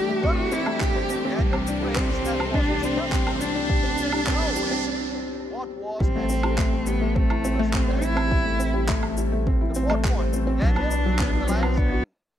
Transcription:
0.00 4.86 E3 medium
0.00 0.81 G3 medium
0.00 0.09 A3 loud
0.00 4.85 A3 medium
0.00 0.23 C4 loud
0.00 4.86 D4 medium
0.00 0.38 E4 medium
0.00 0.25 G4 loud
0.00 4.86 G4 medium
0.00 0.96 C5 medium
0.00 riser medium
0.09 0.23 A3 medium
0.23 0.37 C4 medium
0.23 0.54 F#4 loud
0.23 kick loud
0.38 0.52 E4 medium
0.52 0.66 C4 loud
0.52 0.82 E4 loud
0.52 shaker medium
0.66 0.80 A3 loud
0.66 low woodblock medium
0.80 0.90 G3 medium
0.80 1.24 G4 loud
0.80 kick loud
0.80 clap medium
0.96 1.04 C5 medium
1.10 1.23 C4 medium
1.10 shaker medium
1.25 1.38 C4 medium
1.39 4.85 C2 medium
1.39 1.53 G3 medium
1.39 1.99 G3 medium
1.39 kick loud
1.53 1.67 C4 medium
1.53 low woodblock medium
1.67 1.82 D4 medium
1.67 shaker medium
1.82 1.96 G3 medium
1.96 2.09 C4 loud
1.96 2.57 C4 loud
1.96 kick loud
1.96 clap medium
2.11 2.25 C4 medium
2.25 2.39 G3 medium
2.25 shaker medium
2.39 2.53 C4 medium
2.39 low woodblock medium
2.54 2.68 D4 medium
2.54 2.83 D4 loud
2.54 kick loud
2.68 2.82 G4 medium
2.83 3.43 C4 loud
2.83 2.97 D4 loud
2.83 shaker medium
2.97 3.11 C4 loud
3.11 3.20 G3 medium
3.11 kick loud
3.11 clap medium
3.26 3.35 G5 medium
3.26 low woodblock medium
3.40 3.53 D4 medium
3.40 5.43 D4 loud
3.40 shaker medium
3.54 3.69 D4 medium
3.69 3.83 G3 medium
3.69 kick loud
3.83 3.98 C4 medium
3.98 4.12 D4 medium
3.98 shaker medium
4.12 4.27 G3 medium
4.12 low woodblock medium
4.27 4.40 C4 loud
4.27 kick loud
4.27 clap loud
4.42 4.56 C4 medium
4.56 4.70 G3 medium
4.56 shaker medium
4.71 4.85 C4 medium
6.00 10.59 A1 medium
6.00 6.14 G3 medium
6.00 6.89 C4 medium
6.00 kick loud
6.15 6.29 A3 medium
6.29 6.43 C4 medium
6.29 shaker medium
6.43 6.58 G3 medium
6.43 low woodblock medium
6.58 6.71 A3 loud
6.58 kick loud
6.58 clap medium
6.73 6.86 A3 medium
6.87 7.01 G3 medium
6.87 7.18 B3 medium
6.87 shaker medium
7.01 7.15 A3 medium
7.15 7.76 A3 loud
7.15 7.29 C4 medium
7.15 kick loud
7.30 7.44 E4 medium
7.30 low woodblock medium
7.45 7.58 C4 loud
7.45 shaker medium
7.59 7.73 A3 loud
7.73 7.82 G3 medium
7.73 8.04 C4 loud
7.73 kick loud
7.73 clap medium
7.88 7.96 C5 medium
8.02 8.14 C4 medium
8.02 8.89 E4 loud
8.02 shaker medium
8.16 8.30 C4 medium
8.16 low woodblock medium
8.31 8.45 G3 medium
8.31 kick loud
8.45 8.59 A3 medium
8.59 8.74 C4 medium
8.59 shaker medium
8.74 8.88 G3 medium
8.88 9.01 A3 loud
8.88 kick loud
8.88 clap loud
9.03 9.17 A3 medium
9.03 low woodblock medium
9.17 9.31 G3 medium
9.17 shaker medium
9.32 9.46 A3 medium
9.47 9.61 C4 medium
9.47 kick loud
9.61 9.75 E4 medium
9.75 9.90 C4 loud
9.75 shaker medium
9.90 10.04 A3 loud
9.90 low woodblock medium
10.04 10.13 G3 medium
10.04 kick loud
10.04 clap loud
10.19 10.27 C5 medium
10.33 10.45 C4 medium
10.33 shaker medium
10.47 10.61 C4 medium
10.62 12.04 B1 medium
10.62 12.04 E3 medium
10.62 10.76 F#3 medium
10.62 11.49 D4 medium
10.62 kick loud
10.76 10.90 B3 medium
10.76 low woodblock medium
10.91 11.05 D4 medium
10.91 shaker medium
11.06 11.19 F#3 medium
11.19 11.33 B3 loud
11.19 kick loud
11.19 clap loud
11.35 11.48 B3 medium
11.48 11.62 F#3 medium
11.48 11.79 C4 medium
11.48 shaker medium
11.63 11.77 B3 medium
11.63 low woodblock medium
11.77 12.04 B3 loud
11.77 11.91 D4 medium
11.77 kick loud
11.87 12.04 F#4 medium
11.92 12.04 F#4 medium

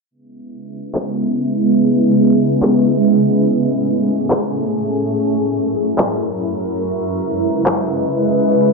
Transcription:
0.11 3.43 C#3 medium
0.11 3.43 G#3 medium
0.11 3.43 B3 medium
0.11 3.43 E4 medium
0.95 clap medium
2.62 clap loud
3.46 5.12 A2 medium
3.46 5.12 A3 medium
3.46 5.12 C#4 medium
3.46 5.12 G#4 medium
4.30 clap loud
5.14 6.80 F#2 medium
5.14 6.80 F#3 medium
5.14 6.80 E4 medium
5.14 6.80 A#4 medium
5.98 clap medium
6.82 8.73 C#3 medium
6.82 8.73 G#3 medium
6.82 8.73 E4 medium
6.82 8.73 B4 medium
7.66 clap medium

